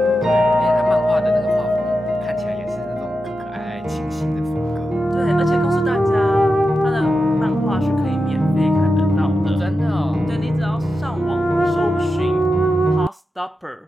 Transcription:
Already playing: F1 F2 G#3 C4 G4 A#4 C5 D5 D#5 F5 G5 G#5 A#5 C6
0.21 A#1 A#4 A#5
0.25 D#5 G5
0.56 C4
0.86 F4
1.17 G#3
1.48 F4
1.77 C4
2.08 F4
2.37 G#3
2.67 F4
2.96 C4
3.26 F4
3.56 G#3
3.84 D#2
4.20 D#3
4.56 A#2
4.89 G3 F4
5.26 D#3
5.62 A#2
5.95 G#2 G4
6.33 A#2
6.68 D#3
7.01 C2 D#4
7.37 D#3
7.54 A#3
7.72 G2
7.79 D4
8.04 G3 C4
8.40 D#3
8.55 D#4
8.75 G2
9.09 F2
9.44 G2
9.79 D#3
10.13 B1
10.48 D#3
10.82 F#2
11.15 B3 F4
11.50 D#3
11.84 F#2
12.18 F2 F#4
12.52 F#2
12.86 D#3

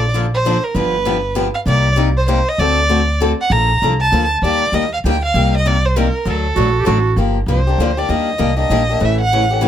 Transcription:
Already playing: A#1 D5
0.14 D3 F3 A#3 D4 A4
0.34 C5
0.45 D3 F3 A#3 D4 A4
0.64 A#4
0.74 G1 D3 F3 B3 D4 G4 B4
1.05 D3 F3 B3 D4 G4
1.35 D3 F3 B3 D4 G4
1.55 F5
1.66 C2 C3 G3 A#3 D#4 G4 D5
1.96 C3 G3 A#3 D#4 G4
2.17 C5
2.28 C3 G3 A#3 D#4 G4 C5
2.48 D#5
2.58 D2 D3 A3 C4 F#4 A4 D5
2.89 D3 A3 C4 F#4 A4
3.20 D3 A3 C4 F#4 A4
3.41 F#5
3.50 A#1 D3 F3 A#3 D4 A4 A#5
3.82 C2 D3 F3 A#3 D4 A4
4.01 A5
4.12 D2 D3 F3 A#3 D4 A4
4.42 D#2 D#3 G3 A#3 D4 G4 D5
4.72 D#2 D#3 G3 A#3 D4 G4 D#5
4.93 F5
5.04 D2 D#3 G3 A#3 D4 G4 G5
5.25 F5
5.34 C2 C3 G3 A#3 D#4 G4
5.57 D#5
5.65 C3 G3 A#3 D#4 G4 D5
5.86 C5
5.96 C3 G3 A#3 D#4 G4 A#4
6.25 D2 D3 F#3 A3 D4 F#4
6.30 A4
6.56 A#1 D3 F#3 A3 D4 F#4
6.81 G4
6.85 A1 D3 F#3 A3 D4 F#4
7.16 G1 D3 F3 A#3 D4 G4
7.46 C2 D3 F3 A#3 D4 G4 C5
7.67 A#3 D4 G4
7.78 D2 D3 F3 A#3 D4 G4
7.97 A#3 D4 G4 D5
8.09 D#2 D#3 G3 A#3 D4 G4 D#5
8.38 C2 D#3 G3 A#3 D4 G4
8.57 A#3 D4 G4 D#5
8.69 A#1 D#3 G3 A#3 D4 G4
8.89 A#3 D4 G4
9.00 A1 C#3 E3 A3 C#4 G4
9.05 E5
9.21 F#5
9.32 C#3 E3 A3 C#4 G4
9.51 A3 C#4 G4
9.61 C#3 E3 A3 C#4 G4

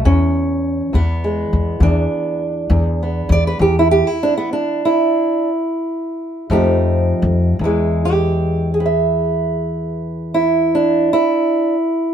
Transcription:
0.05 E2 C#4
0.93 E2 B3
1.24 G#3
1.53 E2
1.80 E2 D4
2.70 E2
3.03 B3
3.29 E2 D5
3.47 B4
3.59 E2 G4
3.79 E4
3.91 G4
4.07 E4
4.23 D4
4.38 B3
4.53 D4
4.85 E4
6.50 F2 F3 A3 D#4 G4
7.22 F2
7.59 E2
7.64 E3 G#3
8.05 G4
8.74 G#4
8.80 B4
8.86 E5
10.34 E4
10.75 D4
11.13 E4

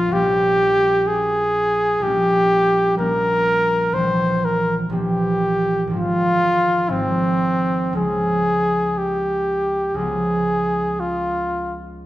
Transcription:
Already playing: A#1 F3 F4
0.08 A#1 G3 A#3
0.13 C#4 G4
1.07 G#4
2.00 A#1 G3 G4
2.04 A#3 C#4
2.96 A#1 G3 A#3 A#4
3.01 C#4
3.92 A#1 E3 G3 C5
3.98 C4
4.45 A#4
4.90 A#1 E3 G3 G4
4.95 C4
5.87 G#1 F3
5.93 G#3 C4 F4
6.89 G#1 F3 G#3 C4
7.93 C#2 F3 G#4
7.97 G#3 C#4
8.98 G4
9.94 C#2 F3 G#4
9.98 G#3 B3
11.00 F4

